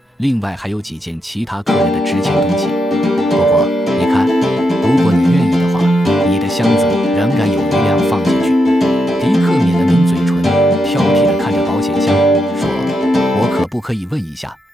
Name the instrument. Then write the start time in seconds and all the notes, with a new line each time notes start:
steel-string acoustic guitar
1.67 G2 D3 G3 A#3 D4 G4
1.80 G3 A#3 D4 G4
2.10 G3 A#3 D4 G4
2.24 G2 D3 G3 A#3 D4 G4
2.36 G3 A#3 D4 G4
2.49 G3 A#3 D4 G4
2.62 G3 A#3 D4 G4
2.91 G3 A#3 D4 G4
3.03 G3 A#3 D4 G4
3.17 G3 A#3 D4 G4
3.30 G2 D3 G3 A#3 D4 G4
3.57 G3 A#3 D4 G4
3.86 C3 G3 C4 E4 A4
4.00 C4 E4 A4
4.27 C4 E4 A4
4.41 C3 G3 C4 E4 A4
4.56 C4 E4 A4
4.69 G3 C4 E4 A4
4.82 C4 E4 A4
4.97 F3 C4 F4 A4
5.10 C4 F4 A4
5.24 F3 C4 F4 A4
5.37 C4 F4 A4
5.52 F3 C4 F4 A4
5.79 F3 C4 F4 A4
6.05 G2 D3 G3 A#3 D4 G4
6.20 G3 A#3 D4 G4
6.48 G3 A#3 D4 G4
6.63 G2 D3 G3 A#3 D4 G4
6.90 G3 A#3 D4 G4
7.03 G3 A#3 D4 G4
7.30 G3 A#3 D4 G4
7.43 G3 A#3 D4 G4
7.57 G3 A#3 D4 G4
7.71 G2 D3 G3 A#3 D4 G4
7.98 G3 A#3 D4 G4
8.25 C3 G3 C4 E4 A4
8.40 C4 E4 A4
8.65 C4 E4 A4
8.81 C3 G3 C4 E4 A4
9.07 G3 C4 E4 A4
9.19 C4 E4 A4
9.34 F3 C4 F4 A4
9.47 C4 F4 A4
9.59 F3 C4 F4 A4
9.73 C4 F4 A4
9.88 F3 C4 F4 A4
10.15 F3 C4 F4 A4
10.44 G2 D3 G3 A#3 D4 G4
10.71 G3 A#3 D4 G4
10.84 G3 A#3 D4 G4
10.97 G2 D3 G3 A#3 D4 G4
11.25 G3 A#3 D4 G4
11.39 G3 A#3 D4 G4
11.50 G3 A#3 D4 G4
11.65 G3 A#3 D4 G4
11.93 G3 A#3 D4 G4
12.07 G2 D3 G3 A#3 D4 G4
12.35 G3 A#3 D4 G4
12.47 G3 A#3 D4 G4
12.61 C3 G3 C4 E4 A4
12.87 G3 C4 E4 A4
13.01 C4 E4 A4
13.14 C3 G3 C4 E4 A4
13.42 G3 C4 E4 A4
13.55 C4 E4 A4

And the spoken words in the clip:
另外还有几件其他客人的值钱东西。不过，你看，如果你愿意的话，你的箱子仍然有余量放进去。”迪克抿了抿嘴唇，挑剔地看着保险箱，说：“我可不可以问一下？”